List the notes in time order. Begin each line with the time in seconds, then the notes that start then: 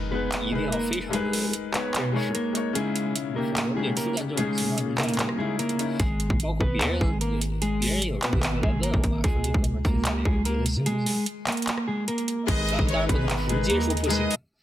Already playing: G#3 D#4 A#4 B4, impact
0.11 G#3 B3 D#4 G#4 B4
0.15 B4
0.32 clap, closed hi-hat
0.51 G#3 D#4 G#4 A#4
0.55 B4
0.72 A#3 A#4, closed hi-hat
0.93 closed hi-hat
1.10 G#3 D#4 G#4 A#4, closed hi-hat
1.15 B4
1.33 open hi-hat
1.53 closed hi-hat
1.72 G#3 B3 D#4 B4, clap, closed hi-hat
1.76 C#5
1.94 clap, closed hi-hat
2.12 G#3 D#4 G#4 A#4
2.16 C#5
2.35 A#3 A#4, closed hi-hat
2.53 G#3 D#4 A#4, closed hi-hat
2.57 C#5
2.73 C#3 G#3 C#4 D#4 G#4, closed hi-hat
2.77 E4
2.96 closed hi-hat
3.16 closed hi-hat
3.34 C#3 A#3 C#4 D#4 A#4
3.38 G4
3.57 clap, closed hi-hat
3.75 C#3 G#3 C#4 D#4 G#4
3.79 G4
3.97 A#3 A#4, closed hi-hat
4.17 closed hi-hat
4.35 C#3 G#3 C#4 D#4 G#4, closed hi-hat
4.40 G#4
4.58 open hi-hat
4.78 closed hi-hat
4.96 C#3 A#3 C#4 D#4 A#4, cross-stick, clap, closed hi-hat
5.01 E4, closed hi-hat
5.08 closed hi-hat
5.14 closed hi-hat
5.19 clap, closed hi-hat
5.29 cross-stick
5.36 C#3 G#3 C#4 D#4 G#4
5.40 E4
5.59 A#3 A#4, closed hi-hat
5.69 closed hi-hat
5.78 C#3 C#4 D#4, closed hi-hat
5.82 E4
6.00 G#1 G#3 G#4, kick, closed hi-hat
6.20 closed hi-hat
6.30 G#1, kick
6.40 closed hi-hat
6.60 G#1 B3 B4, kick
6.81 D#2, clap, closed hi-hat
7.01 G#1 G#3 G#4, kick
7.21 A#3 A#4, closed hi-hat
7.41 closed hi-hat
7.62 G#3 G#4, closed hi-hat
7.82 open hi-hat
8.02 closed hi-hat
8.23 B3 B4, clap, closed hi-hat
8.33 G#1, kick
8.43 clap, closed hi-hat
8.63 G#1 G#3 G#4, kick
8.83 A#3 A#4, closed hi-hat
8.94 G#1, kick
9.04 G#1, kick, closed hi-hat
9.24 C#2 G#3 G#4, kick, closed hi-hat
9.44 closed hi-hat
9.54 C#2, kick
9.64 closed hi-hat
9.85 C#2 A#3 A#4, kick
10.05 clap, closed hi-hat
10.25 C#2 G#3 G#4, kick
10.45 A#3 A#4, closed hi-hat
10.66 closed hi-hat
10.76 C#3
10.86 G#3 G#4, closed hi-hat
11.06 open hi-hat
11.26 closed hi-hat
11.47 A#3 A#4, cross-stick, clap, closed hi-hat
11.52 closed hi-hat
11.57 closed hi-hat
11.62 closed hi-hat
11.67 clap, closed hi-hat
11.78 cross-stick
11.88 G#3 G#4
12.08 A#3 A#4, closed hi-hat
12.18 closed hi-hat
12.28 closed hi-hat
12.47 G#1 G#3 D#4 G#4 A#4 D#5 A#5, kick, closed hi-hat, crash
12.51 B4
12.69 closed hi-hat
12.79 G#1, kick
12.89 C#5, closed hi-hat
13.08 G#1 G#3 B3 D#4 G#4 B4, kick, closed hi-hat
13.12 B4
13.30 clap, closed hi-hat
13.48 G#3 D#4 G#4 A#4, closed hi-hat
13.52 B4
13.70 D#2 A#3 A#4, closed hi-hat
13.90 closed hi-hat
13.97 closed hi-hat
14.04 G#3, closed hi-hat
14.09 G#3 D#4 G#4 A#4 B4 D#5, closed hi-hat
14.31 open hi-hat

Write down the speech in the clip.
一定要非常的真实，对吧？那否则你也出现这种情况之下，你你你你包括别人也别人有时候也会来问我嘛，说这哥们儿推荐了一个，你觉得他行不行？嗯，对吧？咱们当然不能直接说不行，